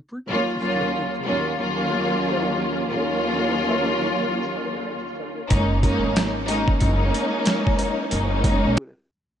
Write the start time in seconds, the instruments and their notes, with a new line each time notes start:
0.29 string section D#2 F#3 A#3 C#4 F4
0.60 string section D#2 F#3 A#3 C#4 F4
1.26 string section D#2 F#3 A#3 C#4 F4
1.59 string section D#2 F#3 A#3 C#4 F4
2.89 string section D#2 F#3 A#3 C#4 F4
5.50 upright bass F#1, string section G#3 A#3 C#4 D#4, kick, closed hi-hat
5.83 string section G#3 A#3 C#4 D#4, kick, closed hi-hat
6.04 upright bass G#1
6.16 cross-stick, snare, closed hi-hat
6.48 string section G#3 A#3 C#4 D#4, closed hi-hat
6.68 kick
6.80 upright bass F#1, string section G#3 A#3 C#4 D#4, kick, closed hi-hat
7.14 closed hi-hat
7.45 cross-stick, snare, closed hi-hat
7.67 kick
7.79 closed hi-hat
8.11 upright bass F#1, string section G#3 A#3 C#4 D#4, closed hi-hat
8.44 kick, closed hi-hat
8.65 upright bass A#1